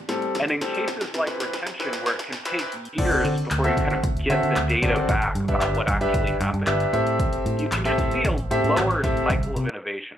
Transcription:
0.08 fingered electric bass A2, grand piano G3 C4 A4, snare, closed hi-hat
0.22 closed hi-hat
0.35 fingered electric bass A1, snare, closed hi-hat
0.48 closed hi-hat
0.61 fingered electric bass A2, grand piano G3 C4 A4, kick, snare, closed hi-hat
0.75 closed hi-hat
0.88 fingered electric bass C2, kick, snare, closed hi-hat
1.01 snare, closed hi-hat
1.14 fingered electric bass C3, snare, closed hi-hat
1.27 fingered electric bass C3, grand piano E3 C4 B4, kick, snare, closed hi-hat
1.40 fingered electric bass C2, snare, closed hi-hat
1.53 snare, closed hi-hat
1.66 fingered electric bass C3, kick, snare, closed hi-hat
1.80 grand piano E3 C4 B4, snare, closed hi-hat
1.93 fingered electric bass C2, kick, snare, closed hi-hat
2.06 snare, closed hi-hat
2.19 fingered electric bass C3, kick, snare, closed hi-hat
2.32 snare, closed hi-hat
2.45 fingered electric bass C2, grand piano E3 C4 B4, snare, closed hi-hat
2.59 snare, closed hi-hat
2.72 fingered electric bass C3, closed hi-hat
2.85 closed hi-hat
2.98 fingered electric bass D2, grand piano C4 F#4 A4 D5, kick, closed hi-hat, crash
3.11 closed hi-hat
3.25 fingered electric bass D3, closed hi-hat
3.38 closed hi-hat
3.51 fingered electric bass D2, clap, closed hi-hat
3.64 grand piano C4 F#4 A4 E5, closed hi-hat
3.77 fingered electric bass D3, kick, closed hi-hat
3.90 closed hi-hat
4.04 fingered electric bass D2, kick, closed hi-hat
4.17 closed hi-hat
4.30 fingered electric bass D3, grand piano C4 F#4 A4 E5, closed hi-hat
4.43 fingered electric bass D3, closed hi-hat
4.56 fingered electric bass D2, clap, closed hi-hat
4.70 closed hi-hat
4.82 fingered electric bass D3, grand piano C4 F#4 A4 D5, kick, closed hi-hat
4.96 closed hi-hat
5.09 fingered electric bass G1, kick, closed hi-hat
5.22 closed hi-hat
5.35 fingered electric bass G2, closed hi-hat
5.48 grand piano D4 G4 B4 E5, kick, closed hi-hat
5.61 fingered electric bass G1, clap, closed hi-hat
5.75 closed hi-hat
5.88 fingered electric bass G2, kick, closed hi-hat
6.01 grand piano D4 G4 B4 E5, closed hi-hat
6.14 fingered electric bass G1, kick, closed hi-hat
6.27 closed hi-hat
6.40 fingered electric bass G2, closed hi-hat
6.54 fingered electric bass G2, closed hi-hat
6.67 fingered electric bass G1, grand piano D4 G4 B4 E5, clap, closed hi-hat
6.80 closed hi-hat
6.93 fingered electric bass A2, grand piano C4 G4 A4 E5, closed hi-hat
7.07 closed hi-hat
7.19 kick, closed hi-hat
7.33 closed hi-hat
7.46 fingered electric bass A2, closed hi-hat
7.59 closed hi-hat
7.72 fingered electric bass A1, clap, closed hi-hat
7.85 grand piano C4 G4 A4 E5, closed hi-hat
7.98 fingered electric bass A2, kick, closed hi-hat
8.11 closed hi-hat
8.25 fingered electric bass A1, kick, closed hi-hat
8.38 closed hi-hat
8.51 fingered electric bass A2, grand piano C4 G4 A4 E5, closed hi-hat
8.64 fingered electric bass A2, closed hi-hat
8.77 fingered electric bass A1, clap, closed hi-hat
8.91 closed hi-hat
9.03 fingered electric bass A2, grand piano C4 G4 A4 E5, kick, closed hi-hat
9.17 closed hi-hat
9.30 fingered electric bass C2, kick, closed hi-hat
9.43 closed hi-hat
9.56 fingered electric bass C3, closed hi-hat

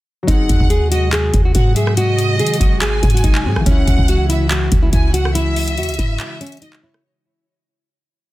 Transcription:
0.23 felt piano F#3
0.27 808-style bass G#1, analog synth pad C3 F#3 G#3 F#4, felt piano C4, nylon-string guitar D#4, violin section F#5, kick, closed hi-hat
0.34 felt piano G#4
0.49 808-style bass D#2, kick, closed hi-hat
0.60 808-style bass D#2, kick
0.70 nylon-string guitar G#4, closed hi-hat
0.92 nylon-string guitar F#4, violin section D#5, closed hi-hat
1.13 nylon-string guitar G#4, clap, closed hi-hat
1.34 808-style bass D#2, kick, closed hi-hat
1.45 nylon-string guitar F#4
1.55 808-style bass G#2, nylon-string guitar F#4, violin section F#5, kick, closed hi-hat
1.76 nylon-string guitar G#4, violin section E5, closed hi-hat
1.87 cross-stick
1.97 nylon-string guitar F#4, violin section D#5, closed hi-hat
2.18 closed hi-hat
2.39 808-style bass D#3, nylon-string guitar G#4, closed hi-hat
2.47 closed hi-hat
2.54 closed hi-hat
2.60 808-style bass G#1, nylon-string guitar F#4, kick, closed hi-hat
2.81 nylon-string guitar G#4, violin section G#5, clap, closed hi-hat
3.03 808-style bass G#2, kick, closed hi-hat
3.10 closed hi-hat
3.14 nylon-string guitar F#4, closed hi-hat
3.24 808-style bass G#1, nylon-string guitar D#4, kick, closed hi-hat
3.35 clap
3.43 808-style bass G#2, felt piano F#3 C4
3.48 felt piano G#4
3.56 808-style bass G#1, felt piano E3, cross-stick
3.65 808-style bass C#2, analog synth pad C#3 E3, felt piano C#4, nylon-string guitar C#4, violin section F#5, kick, closed hi-hat
3.71 felt piano E4
3.87 808-style bass C#2, kick, closed hi-hat
3.98 808-style bass C#2, kick
4.08 nylon-string guitar F#4, closed hi-hat
4.29 nylon-string guitar E4, violin section E5, closed hi-hat
4.51 nylon-string guitar F#4, clap, closed hi-hat
4.72 808-style bass C#2, kick, closed hi-hat
4.83 nylon-string guitar E4
4.93 808-style bass C#2, nylon-string guitar E4, violin section G#5, kick, closed hi-hat
5.14 nylon-string guitar F#4, violin section F#5, closed hi-hat
5.25 cross-stick
5.35 nylon-string guitar E4, violin section E5, closed hi-hat
5.56 closed hi-hat, open hi-hat
5.68 closed hi-hat
5.78 808-style bass E2, nylon-string guitar F#4, closed hi-hat
5.83 closed hi-hat
5.89 808-style bass C#2, closed hi-hat
5.94 closed hi-hat
5.99 808-style bass G#2, nylon-string guitar E4, kick, closed hi-hat
6.20 clap, closed hi-hat
6.41 nylon-string guitar C#4, closed hi-hat
6.47 closed hi-hat
6.52 closed hi-hat
6.57 closed hi-hat
6.62 nylon-string guitar D#4, violin section D#5, closed hi-hat
6.73 clap
6.83 nylon-string guitar E4, violin section C#5
6.94 cross-stick

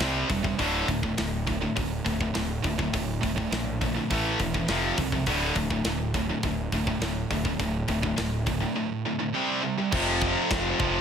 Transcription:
0.00 picked electric bass C2, distorted electric guitar C3 G3 C4, snare, open hi-hat
0.29 picked electric bass E1, distorted electric guitar C3 G3, kick, open hi-hat
0.43 distorted electric guitar C3 G3, kick
0.59 picked electric bass D1, distorted electric guitar D2 A2 D3, kick, open hi-hat
0.88 picked electric bass D1, distorted electric guitar D2 A2, kick, open hi-hat
1.03 distorted electric guitar D2 A2, kick
1.18 picked electric bass D1, distorted electric guitar D2 A2, snare, open hi-hat
1.47 distorted electric guitar D2 A2, kick, open hi-hat
1.61 distorted electric guitar D2 A2
1.76 picked electric bass D1, distorted electric guitar D2 A2, kick, open hi-hat
2.05 picked electric bass D1, distorted electric guitar D2 A2, kick, open hi-hat
2.21 distorted electric guitar D2 A2, kick
2.34 picked electric bass D1, distorted electric guitar D2 A2, snare, open hi-hat
2.63 picked electric bass D1, distorted electric guitar D2 A2, kick, open hi-hat
2.78 distorted electric guitar D2 A2, kick
2.93 picked electric bass D1, distorted electric guitar D2 A2, kick, open hi-hat
3.21 picked electric bass D1, distorted electric guitar D2 A2, kick, open hi-hat
3.36 distorted electric guitar D2 A2, kick
3.51 picked electric bass A#1, distorted electric guitar D2 A2, snare, open hi-hat
3.81 distorted electric guitar D2 A2, kick, open hi-hat
3.95 distorted electric guitar D2 A2
4.10 picked electric bass A1, distorted electric guitar A2 E3 A3, kick, open hi-hat
4.39 picked electric bass E1, distorted electric guitar A2 E3, kick, open hi-hat
4.54 distorted electric guitar A2 E3, kick
4.68 picked electric bass F1, distorted electric guitar F2 C3 F3, snare, open hi-hat
4.98 picked electric bass C2, distorted electric guitar F2 C3, kick, open hi-hat
5.12 distorted electric guitar F2 C3, kick
5.26 picked electric bass D1, distorted electric guitar D2 A2 D3, kick, open hi-hat
5.55 picked electric bass D1, distorted electric guitar D2 A2, kick, open hi-hat
5.70 distorted electric guitar D2 A2, kick
5.85 picked electric bass D1, distorted electric guitar D2 A2, snare, open hi-hat
6.14 distorted electric guitar D2 A2, kick, open hi-hat
6.29 distorted electric guitar D2 A2
6.43 picked electric bass D1, distorted electric guitar D2 A2, kick, open hi-hat
6.72 picked electric bass D1, distorted electric guitar D2 A2, kick, open hi-hat
6.87 distorted electric guitar D2 A2, kick
7.01 picked electric bass D1, distorted electric guitar D2 A2, snare, open hi-hat
7.31 picked electric bass D1, distorted electric guitar D2 A2, kick, open hi-hat
7.45 distorted electric guitar D2 A2, kick
7.60 picked electric bass D1, distorted electric guitar D2 A2, kick, open hi-hat
7.88 picked electric bass D1, distorted electric guitar D2 A2, kick, open hi-hat
8.02 distorted electric guitar D2 A2, kick
8.18 picked electric bass D1, distorted electric guitar D2 A2, snare, open hi-hat
8.47 distorted electric guitar D2 A2, kick, open hi-hat
8.62 distorted electric guitar D2 A2
8.76 distorted electric guitar D2 A2
9.05 distorted electric guitar D2 A2
9.19 distorted electric guitar D2 A2
9.34 distorted electric guitar C3 G3 C4
9.63 distorted electric guitar C3 G3
9.78 distorted electric guitar C3 G3
9.91 picked electric bass F1, distorted electric guitar F2 C3 F3, analog synth pad F3 C4 A4 C5, kick, crash, china
10.22 kick
10.51 picked electric bass F1, kick, snare, china
10.79 picked electric bass F1, distorted electric guitar F2 C3 F3, kick

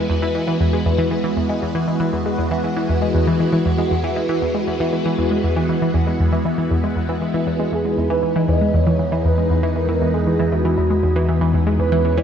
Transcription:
Already playing: string machine E3 G#3 B3 F#4
0.10 synth arpeggio sound E2
0.22 synth arpeggio sound E3
0.35 synth arpeggio sound E3
0.48 synth arpeggio sound E3
0.60 synth arpeggio sound E2
0.73 synth arpeggio sound G#3
0.86 synth arpeggio sound E2
0.98 synth arpeggio sound E3
1.11 synth arpeggio sound E3
1.24 synth arpeggio sound E3
1.37 synth arpeggio sound E2
1.50 synth arpeggio sound G#3
1.62 synth arpeggio sound E2
1.75 synth arpeggio sound E3
1.88 synth arpeggio sound E3
2.00 synth arpeggio sound E3
2.13 synth arpeggio sound E2
2.26 synth arpeggio sound G#3
2.38 synth arpeggio sound E2
2.51 synth arpeggio sound E3
2.64 synth arpeggio sound E3
2.77 synth arpeggio sound E3
2.89 synth arpeggio sound E2
3.02 synth arpeggio sound G#3
3.15 synth arpeggio sound E2
3.27 synth arpeggio sound E3
3.40 synth arpeggio sound E3
3.53 synth arpeggio sound E3
3.66 synth arpeggio sound E2
3.78 synth arpeggio sound G#3
3.91 synth arpeggio sound E2
4.04 synth arpeggio sound E3
4.16 synth arpeggio sound E3
4.29 synth arpeggio sound E3
4.42 synth arpeggio sound E2
4.55 synth arpeggio sound G#3
4.68 synth arpeggio sound E2
4.80 synth arpeggio sound E3
4.93 synth arpeggio sound E3
5.06 synth arpeggio sound E3
5.18 synth arpeggio sound E2
5.31 synth arpeggio sound G#3
5.44 synth arpeggio sound E2
5.56 synth arpeggio sound E3
5.69 synth arpeggio sound E3
5.82 synth arpeggio sound E3
5.94 synth arpeggio sound E2
6.07 synth arpeggio sound G#3
6.20 synth arpeggio sound E2
6.32 synth arpeggio sound E3
6.45 synth arpeggio sound E3
6.58 synth arpeggio sound E3
6.71 synth arpeggio sound E2
6.84 synth arpeggio sound G#3
6.96 synth arpeggio sound E2
7.09 synth arpeggio sound E3
7.22 synth arpeggio sound E3
7.34 synth arpeggio sound E3
7.47 synth arpeggio sound E2
7.60 synth arpeggio sound G#3
7.72 synth arpeggio sound E2, synth drone E2, string machine D#4, analog synth lead G#4
7.85 synth arpeggio sound G#3
7.98 synth arpeggio sound E2
8.10 synth arpeggio sound E3, analog synth lead B4
8.23 synth arpeggio sound E3
8.36 synth arpeggio sound E3
8.48 synth arpeggio sound E2, analog synth lead D#5
8.61 synth arpeggio sound G#3
8.74 synth arpeggio sound E2, analog synth lead C#5
8.87 synth arpeggio sound E3
8.99 synth arpeggio sound E3
9.12 synth arpeggio sound E3
9.25 synth arpeggio sound E2, analog synth lead B4
9.38 synth arpeggio sound G#3
9.50 synth arpeggio sound E2
9.63 synth arpeggio sound E3
9.76 synth arpeggio sound E3, analog synth lead A#4
9.89 synth arpeggio sound E3
10.01 synth arpeggio sound E2
10.14 synth arpeggio sound G#3, analog synth lead G#4
10.27 synth arpeggio sound E2
10.39 synth arpeggio sound E3
10.52 synth arpeggio sound E3, analog synth lead F#4
10.65 synth arpeggio sound E3
10.78 synth arpeggio sound E2
10.90 synth arpeggio sound G#3
11.03 synth arpeggio sound E2
11.16 synth arpeggio sound E3
11.29 synth arpeggio sound E3
11.41 synth arpeggio sound E3
11.54 synth arpeggio sound E2
11.67 synth arpeggio sound G#3
11.79 synth arpeggio sound E2, string machine C#4, analog synth lead B4
11.92 synth arpeggio sound E3
12.05 synth arpeggio sound E3
12.17 synth arpeggio sound E3, analog synth lead D#5

